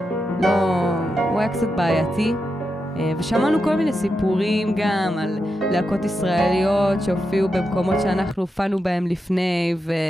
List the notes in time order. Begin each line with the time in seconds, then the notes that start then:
Already playing: A#2 F3 A#3 C#4 C5 C#5 D#5 F5
0.10 A#3
0.29 F3
0.43 F#2 A#4 C#5 F#5
0.64 C#3
0.82 A#3
1.00 C#3
1.17 C#4 A#4 C#5 F5
1.36 C#3
1.54 A#3
1.72 C#3
1.88 F#2 F4 A#4 C#5
2.07 C#3
2.24 A#3
2.42 C#3
2.60 C#4
2.80 C#3
2.99 A#3
3.18 C#3
3.35 G#2 F4 G#4 C5
3.55 F3
3.73 G#2
3.93 F3
4.11 G#2
4.29 F3
4.48 G#2
4.67 F3
4.84 G#2
5.04 D#3
5.22 G#3
5.41 D#3
5.61 C4 G#4 C5 D#5
5.80 D#3
6.00 G#3
6.18 D#3
6.37 C#2 C#5 F5 G#5
6.56 G#2
6.76 C#3
6.95 G#2
7.15 F3
7.33 G#2
7.53 C#3 F#5
7.72 G#2
7.91 C#2 G#4 C#5 F5
8.10 G#2
8.28 C#3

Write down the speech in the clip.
לא... הוא היה קצת בעייתי. אה, ושמענו כל מיני סיפורים גם על להקות ישראליות שהופיעו במקומות שאנחנו הופענו בהם לפני, ו-